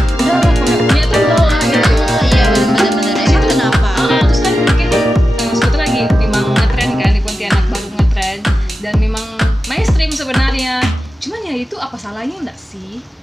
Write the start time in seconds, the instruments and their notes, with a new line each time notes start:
Already playing: grand piano A#3 C4 D#4 G4, clean electric guitar D#4 A#4 C5, string machine F5 F6
0.09 closed hi-hat
0.19 analog synth bass C3, cross-stick, open hi-hat
0.33 analog synth bass C3
0.42 analog synth bass A#1, grand piano A#3 D4 F4 G#4, clean electric guitar D4 G#4 A#4, kick, closed hi-hat
0.56 closed hi-hat
0.67 analog synth bass A#2, open hi-hat
0.80 analog synth bass A#2, cross-stick
0.90 analog synth bass A#1, kick, clap, closed hi-hat
1.02 muted clean electric guitar stroke, closed hi-hat
1.13 analog synth bass A#2, grand piano A#3 D#4 G4 D5, clean electric guitar D#4 G4 D5, open hi-hat
1.27 analog synth bass A#2
1.37 analog synth bass A#1, kick, closed hi-hat
1.50 clap, closed hi-hat
1.61 analog synth bass A#2, open hi-hat
1.73 analog synth bass A#2, clean electric guitar D#4 G4 D5, closed hi-hat
1.84 analog synth bass A#1, kick, clap, closed hi-hat
1.97 closed hi-hat
2.08 analog synth bass A#2, open hi-hat
2.21 analog synth bass A#2, kick
2.31 analog synth bass C2, grand piano G#3 C4 D#4 G5, clean electric guitar G4 G#4 C5, kick, cross-stick, closed hi-hat
2.45 closed hi-hat
2.55 analog synth bass C3, open hi-hat
2.68 analog synth bass C3
2.79 grand piano A#3 D4 F4 G4, snare, clap, closed hi-hat
2.91 muted clean electric guitar stroke, closed hi-hat
3.02 muted clean electric guitar stroke, open hi-hat
3.15 snare
3.26 analog synth bass C2, grand piano A#3 C4 D#4 G4, clean electric guitar D#4 A#4 C5, string machine A#4 A#5, kick
3.50 analog synth bass C3, open hi-hat
3.63 analog synth bass C3
3.73 analog synth bass C2, kick, clap
3.96 analog synth bass C3, muted clean electric guitar stroke, cross-stick, open hi-hat
4.09 analog synth bass C3, clean electric guitar D#4 A#4 C5
4.20 analog synth bass A#1, grand piano A#3 D4 F4 G#4, kick
4.33 muted clean electric guitar stroke
4.44 analog synth bass A#2, muted clean electric guitar stroke, open hi-hat
4.56 analog synth bass A#2, muted clean electric guitar stroke
4.67 analog synth bass A#1, clean electric guitar D4 G#4 A#4, kick, clap
4.91 analog synth bass A#2, grand piano A#3 D#4 G4 D5, clean electric guitar D#4 G4 D5, open hi-hat
5.05 analog synth bass A#2
5.16 analog synth bass A#1, kick
5.39 analog synth bass A#2, open hi-hat
5.52 analog synth bass A#2
5.63 analog synth bass A#1, kick, clap
5.86 analog synth bass A#2, open hi-hat
6.00 analog synth bass A#2
6.09 analog synth bass C2, grand piano G#3 C4 D#4 G4, kick, cross-stick
6.34 analog synth bass C3, open hi-hat
6.47 analog synth bass C3
6.57 analog synth bass C2, kick, clap
6.70 cross-stick
6.81 analog synth bass C3, open hi-hat
6.94 analog synth bass C3
7.05 kick
7.28 open hi-hat
7.51 kick, clap
7.75 cross-stick, open hi-hat
7.99 kick
8.22 open hi-hat
8.46 kick, clap
8.70 open hi-hat
8.94 kick
9.17 open hi-hat
9.40 kick, clap
9.64 open hi-hat
9.77 kick
9.88 kick, cross-stick
10.12 open hi-hat
10.35 kick, clap
10.48 cross-stick
10.59 open hi-hat
10.83 snare, clap, floor tom